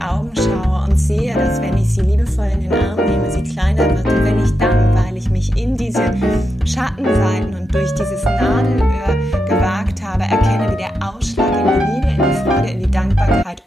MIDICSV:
0, 0, Header, 1, 4, 480
1, 0, Start_track
1, 0, Key_signature, -2, "major"
1, 0, Tempo, 271370
1, 1615, Time_signature, 4, 2, 24, 8
1, 23773, End_track
2, 0, Start_track
2, 0, Title_t, "Upright piano"
2, 0, Program_c, 0, 0
2, 645, Note_on_c, 0, 57, 66
2, 646, Note_on_c, 0, 61, 64
2, 658, Note_on_c, 0, 64, 61
2, 670, Note_on_c, 0, 67, 58
2, 675, Note_on_c, 0, 71, 74
2, 901, Note_off_c, 0, 57, 0
2, 901, Note_off_c, 0, 61, 0
2, 908, Note_off_c, 0, 64, 0
2, 914, Note_off_c, 0, 67, 0
2, 916, Note_off_c, 0, 71, 0
2, 2373, Note_on_c, 0, 57, 68
2, 2386, Note_on_c, 0, 60, 55
2, 2389, Note_on_c, 0, 62, 59
2, 2398, Note_on_c, 0, 65, 56
2, 2408, Note_on_c, 0, 72, 76
2, 3016, Note_off_c, 0, 57, 0
2, 3022, Note_off_c, 0, 60, 0
2, 3024, Note_off_c, 0, 62, 0
2, 3028, Note_off_c, 0, 65, 0
2, 3033, Note_off_c, 0, 72, 0
2, 4782, Note_on_c, 0, 56, 65
2, 4785, Note_on_c, 0, 59, 59
2, 4805, Note_on_c, 0, 65, 65
2, 4806, Note_on_c, 0, 63, 65
2, 4819, Note_on_c, 0, 70, 74
2, 4961, Note_off_c, 0, 56, 0
2, 4962, Note_off_c, 0, 59, 0
2, 4972, Note_off_c, 0, 65, 0
2, 4973, Note_off_c, 0, 63, 0
2, 4980, Note_off_c, 0, 70, 0
2, 5246, Note_on_c, 0, 55, 66
2, 5257, Note_on_c, 0, 63, 60
2, 5260, Note_on_c, 0, 62, 60
2, 5271, Note_on_c, 0, 65, 61
2, 5279, Note_on_c, 0, 70, 74
2, 5893, Note_off_c, 0, 55, 0
2, 5898, Note_off_c, 0, 63, 0
2, 5900, Note_off_c, 0, 62, 0
2, 5906, Note_off_c, 0, 65, 0
2, 5910, Note_off_c, 0, 70, 0
2, 6686, Note_on_c, 0, 55, 72
2, 6694, Note_on_c, 0, 62, 68
2, 6702, Note_on_c, 0, 63, 73
2, 6705, Note_on_c, 0, 65, 67
2, 6719, Note_on_c, 0, 70, 81
2, 6873, Note_off_c, 0, 55, 0
2, 6877, Note_off_c, 0, 62, 0
2, 6881, Note_off_c, 0, 63, 0
2, 6883, Note_off_c, 0, 65, 0
2, 6889, Note_off_c, 0, 70, 0
2, 7164, Note_on_c, 0, 57, 77
2, 7165, Note_on_c, 0, 60, 77
2, 7183, Note_on_c, 0, 63, 75
2, 7186, Note_on_c, 0, 72, 86
2, 7193, Note_on_c, 0, 67, 72
2, 7812, Note_off_c, 0, 57, 0
2, 7813, Note_off_c, 0, 60, 0
2, 7821, Note_off_c, 0, 63, 0
2, 7823, Note_off_c, 0, 72, 0
2, 7826, Note_off_c, 0, 67, 0
2, 8132, Note_on_c, 0, 58, 71
2, 8141, Note_on_c, 0, 63, 66
2, 8154, Note_on_c, 0, 65, 64
2, 8157, Note_on_c, 0, 66, 63
2, 8174, Note_on_c, 0, 72, 77
2, 8776, Note_off_c, 0, 58, 0
2, 8780, Note_off_c, 0, 63, 0
2, 8787, Note_off_c, 0, 65, 0
2, 8788, Note_off_c, 0, 66, 0
2, 8797, Note_off_c, 0, 72, 0
2, 10516, Note_on_c, 0, 58, 74
2, 10517, Note_on_c, 0, 62, 67
2, 10540, Note_on_c, 0, 65, 71
2, 10544, Note_on_c, 0, 72, 77
2, 10546, Note_on_c, 0, 69, 62
2, 10708, Note_off_c, 0, 58, 0
2, 10709, Note_off_c, 0, 62, 0
2, 10720, Note_off_c, 0, 65, 0
2, 10722, Note_off_c, 0, 72, 0
2, 10723, Note_off_c, 0, 69, 0
2, 10992, Note_on_c, 0, 57, 70
2, 10994, Note_on_c, 0, 63, 60
2, 11008, Note_on_c, 0, 66, 65
2, 11013, Note_on_c, 0, 68, 68
2, 11019, Note_on_c, 0, 75, 75
2, 11186, Note_off_c, 0, 57, 0
2, 11187, Note_off_c, 0, 63, 0
2, 11194, Note_off_c, 0, 66, 0
2, 11197, Note_off_c, 0, 68, 0
2, 11200, Note_off_c, 0, 75, 0
2, 12454, Note_on_c, 0, 57, 73
2, 12459, Note_on_c, 0, 63, 64
2, 12475, Note_on_c, 0, 66, 72
2, 12485, Note_on_c, 0, 68, 70
2, 12487, Note_on_c, 0, 73, 75
2, 13097, Note_off_c, 0, 57, 0
2, 13099, Note_off_c, 0, 63, 0
2, 13108, Note_off_c, 0, 66, 0
2, 13113, Note_off_c, 0, 68, 0
2, 13113, Note_off_c, 0, 73, 0
2, 13692, Note_on_c, 0, 73, 76
2, 14104, Note_off_c, 0, 73, 0
2, 14146, Note_on_c, 0, 74, 65
2, 14571, Note_off_c, 0, 74, 0
2, 14614, Note_on_c, 0, 77, 88
2, 14849, Note_on_c, 0, 59, 73
2, 14858, Note_on_c, 0, 60, 67
2, 14871, Note_on_c, 0, 63, 67
2, 14881, Note_on_c, 0, 67, 78
2, 15304, Note_off_c, 0, 77, 0
2, 15494, Note_off_c, 0, 59, 0
2, 15499, Note_off_c, 0, 60, 0
2, 15505, Note_off_c, 0, 63, 0
2, 15510, Note_off_c, 0, 67, 0
2, 15571, Note_on_c, 0, 69, 72
2, 16003, Note_off_c, 0, 69, 0
2, 16068, Note_on_c, 0, 70, 65
2, 16491, Note_off_c, 0, 70, 0
2, 16506, Note_on_c, 0, 74, 70
2, 16794, Note_on_c, 0, 58, 72
2, 16803, Note_on_c, 0, 62, 65
2, 16817, Note_on_c, 0, 65, 69
2, 16824, Note_on_c, 0, 69, 80
2, 16967, Note_off_c, 0, 58, 0
2, 16971, Note_off_c, 0, 62, 0
2, 16978, Note_off_c, 0, 65, 0
2, 16982, Note_off_c, 0, 69, 0
2, 17208, Note_off_c, 0, 74, 0
2, 18225, Note_on_c, 0, 58, 67
2, 18236, Note_on_c, 0, 62, 62
2, 18246, Note_on_c, 0, 65, 66
2, 18254, Note_on_c, 0, 69, 76
2, 18254, Note_on_c, 0, 81, 93
2, 18431, Note_off_c, 0, 81, 0
2, 18494, Note_on_c, 0, 79, 70
2, 18728, Note_off_c, 0, 79, 0
2, 18736, Note_on_c, 0, 75, 82
2, 18861, Note_off_c, 0, 58, 0
2, 18867, Note_off_c, 0, 62, 0
2, 18872, Note_off_c, 0, 65, 0
2, 18876, Note_off_c, 0, 69, 0
2, 19350, Note_off_c, 0, 75, 0
2, 20117, Note_on_c, 0, 56, 75
2, 20131, Note_on_c, 0, 59, 68
2, 20143, Note_on_c, 0, 62, 68
2, 20147, Note_on_c, 0, 65, 80
2, 20149, Note_on_c, 0, 81, 92
2, 20337, Note_off_c, 0, 81, 0
2, 20383, Note_on_c, 0, 80, 73
2, 20578, Note_off_c, 0, 56, 0
2, 20584, Note_off_c, 0, 62, 0
2, 20585, Note_off_c, 0, 59, 0
2, 20592, Note_off_c, 0, 65, 0
2, 20592, Note_on_c, 0, 55, 72
2, 20597, Note_on_c, 0, 60, 70
2, 20611, Note_on_c, 0, 62, 65
2, 20623, Note_on_c, 0, 67, 82
2, 20630, Note_off_c, 0, 80, 0
2, 20655, Note_on_c, 0, 78, 82
2, 20784, Note_off_c, 0, 55, 0
2, 20786, Note_off_c, 0, 60, 0
2, 20793, Note_off_c, 0, 62, 0
2, 20799, Note_off_c, 0, 67, 0
2, 20830, Note_off_c, 0, 78, 0
2, 20874, Note_on_c, 0, 79, 86
2, 21540, Note_on_c, 0, 55, 73
2, 21552, Note_off_c, 0, 79, 0
2, 21559, Note_on_c, 0, 60, 72
2, 21572, Note_on_c, 0, 62, 67
2, 21575, Note_on_c, 0, 65, 86
2, 21631, Note_on_c, 0, 77, 88
2, 21737, Note_off_c, 0, 55, 0
2, 21747, Note_off_c, 0, 60, 0
2, 21753, Note_off_c, 0, 62, 0
2, 21755, Note_off_c, 0, 65, 0
2, 21797, Note_off_c, 0, 77, 0
2, 21838, Note_on_c, 0, 75, 72
2, 22024, Note_on_c, 0, 55, 73
2, 22044, Note_on_c, 0, 60, 73
2, 22055, Note_on_c, 0, 62, 67
2, 22058, Note_on_c, 0, 65, 79
2, 22077, Note_off_c, 0, 75, 0
2, 22118, Note_on_c, 0, 79, 98
2, 22219, Note_off_c, 0, 55, 0
2, 22219, Note_off_c, 0, 79, 0
2, 22229, Note_off_c, 0, 60, 0
2, 22234, Note_off_c, 0, 62, 0
2, 22236, Note_off_c, 0, 65, 0
2, 23304, Note_on_c, 0, 79, 73
2, 23475, Note_on_c, 0, 54, 71
2, 23483, Note_on_c, 0, 57, 70
2, 23496, Note_on_c, 0, 60, 70
2, 23497, Note_on_c, 0, 63, 83
2, 23529, Note_off_c, 0, 79, 0
2, 23547, Note_on_c, 0, 77, 90
2, 23664, Note_off_c, 0, 54, 0
2, 23667, Note_off_c, 0, 57, 0
2, 23674, Note_off_c, 0, 60, 0
2, 23674, Note_off_c, 0, 63, 0
2, 23714, Note_off_c, 0, 77, 0
2, 23773, End_track
3, 0, Start_track
3, 0, Title_t, "Upright bass"
3, 0, Program_c, 1, 32
3, 170, Note_on_c, 1, 38, 83
3, 431, Note_off_c, 1, 38, 0
3, 650, Note_on_c, 1, 33, 73
3, 811, Note_on_c, 1, 31, 53
3, 837, Note_off_c, 1, 33, 0
3, 963, Note_off_c, 1, 31, 0
3, 973, Note_on_c, 1, 28, 67
3, 1107, Note_off_c, 1, 28, 0
3, 1118, Note_on_c, 1, 37, 91
3, 1588, Note_off_c, 1, 37, 0
3, 1598, Note_on_c, 1, 38, 87
3, 2073, Note_off_c, 1, 38, 0
3, 2087, Note_on_c, 1, 36, 89
3, 2558, Note_off_c, 1, 36, 0
3, 2573, Note_on_c, 1, 38, 80
3, 3036, Note_off_c, 1, 38, 0
3, 3047, Note_on_c, 1, 33, 90
3, 3510, Note_off_c, 1, 33, 0
3, 3521, Note_on_c, 1, 37, 88
3, 3995, Note_off_c, 1, 37, 0
3, 4002, Note_on_c, 1, 35, 82
3, 4476, Note_off_c, 1, 35, 0
3, 4486, Note_on_c, 1, 39, 73
3, 4947, Note_off_c, 1, 39, 0
3, 4957, Note_on_c, 1, 41, 89
3, 5430, Note_off_c, 1, 41, 0
3, 5441, Note_on_c, 1, 36, 88
3, 5607, Note_off_c, 1, 36, 0
3, 5607, Note_on_c, 1, 34, 58
3, 5747, Note_off_c, 1, 34, 0
3, 5758, Note_on_c, 1, 31, 61
3, 5904, Note_off_c, 1, 31, 0
3, 5915, Note_on_c, 1, 39, 85
3, 6385, Note_off_c, 1, 39, 0
3, 6396, Note_on_c, 1, 38, 77
3, 6873, Note_off_c, 1, 38, 0
3, 6887, Note_on_c, 1, 34, 91
3, 7354, Note_off_c, 1, 34, 0
3, 7365, Note_on_c, 1, 33, 89
3, 7837, Note_off_c, 1, 33, 0
3, 7862, Note_on_c, 1, 31, 87
3, 8326, Note_off_c, 1, 31, 0
3, 8339, Note_on_c, 1, 32, 83
3, 8805, Note_off_c, 1, 32, 0
3, 8815, Note_on_c, 1, 34, 88
3, 9283, Note_off_c, 1, 34, 0
3, 9296, Note_on_c, 1, 31, 88
3, 9751, Note_off_c, 1, 31, 0
3, 9762, Note_on_c, 1, 33, 87
3, 10224, Note_off_c, 1, 33, 0
3, 10234, Note_on_c, 1, 34, 77
3, 10712, Note_off_c, 1, 34, 0
3, 10732, Note_on_c, 1, 36, 89
3, 11189, Note_off_c, 1, 36, 0
3, 11200, Note_on_c, 1, 35, 86
3, 11675, Note_off_c, 1, 35, 0
3, 11689, Note_on_c, 1, 39, 89
3, 12159, Note_off_c, 1, 39, 0
3, 12167, Note_on_c, 1, 42, 74
3, 12630, Note_off_c, 1, 42, 0
3, 12640, Note_on_c, 1, 44, 88
3, 13115, Note_off_c, 1, 44, 0
3, 13126, Note_on_c, 1, 41, 83
3, 13598, Note_off_c, 1, 41, 0
3, 13607, Note_on_c, 1, 38, 80
3, 14065, Note_off_c, 1, 38, 0
3, 14075, Note_on_c, 1, 36, 70
3, 14544, Note_off_c, 1, 36, 0
3, 14555, Note_on_c, 1, 34, 80
3, 15033, Note_off_c, 1, 34, 0
3, 15041, Note_on_c, 1, 33, 84
3, 15515, Note_off_c, 1, 33, 0
3, 15531, Note_on_c, 1, 36, 85
3, 15794, Note_off_c, 1, 36, 0
3, 16012, Note_on_c, 1, 38, 78
3, 16481, Note_off_c, 1, 38, 0
3, 16491, Note_on_c, 1, 42, 90
3, 16960, Note_off_c, 1, 42, 0
3, 16967, Note_on_c, 1, 43, 82
3, 17429, Note_off_c, 1, 43, 0
3, 17440, Note_on_c, 1, 41, 85
3, 17914, Note_off_c, 1, 41, 0
3, 17932, Note_on_c, 1, 43, 77
3, 18401, Note_off_c, 1, 43, 0
3, 18409, Note_on_c, 1, 45, 90
3, 18878, Note_off_c, 1, 45, 0
3, 18886, Note_on_c, 1, 41, 88
3, 19356, Note_off_c, 1, 41, 0
3, 19366, Note_on_c, 1, 43, 87
3, 19630, Note_off_c, 1, 43, 0
3, 19836, Note_on_c, 1, 46, 80
3, 20101, Note_off_c, 1, 46, 0
3, 20303, Note_on_c, 1, 41, 87
3, 20765, Note_off_c, 1, 41, 0
3, 20776, Note_on_c, 1, 39, 80
3, 21256, Note_off_c, 1, 39, 0
3, 21266, Note_on_c, 1, 38, 91
3, 21745, Note_off_c, 1, 38, 0
3, 21754, Note_on_c, 1, 36, 81
3, 22213, Note_off_c, 1, 36, 0
3, 22224, Note_on_c, 1, 34, 95
3, 22691, Note_off_c, 1, 34, 0
3, 22702, Note_on_c, 1, 36, 89
3, 23166, Note_off_c, 1, 36, 0
3, 23176, Note_on_c, 1, 31, 87
3, 23659, Note_off_c, 1, 31, 0
3, 23673, Note_on_c, 1, 29, 76
3, 23773, Note_off_c, 1, 29, 0
3, 23773, End_track
4, 0, Start_track
4, 0, Title_t, "Muted upright bass strokes"
4, 454, Note_on_c, 9, 29, 39
4, 631, Note_off_c, 9, 29, 0
4, 15825, Note_on_c, 9, 29, 39
4, 16002, Note_off_c, 9, 29, 0
4, 19641, Note_on_c, 9, 29, 39
4, 19818, Note_off_c, 9, 29, 0
4, 20111, Note_on_c, 9, 29, 40
4, 20288, Note_off_c, 9, 29, 0
4, 23773, End_track
0, 0, End_of_file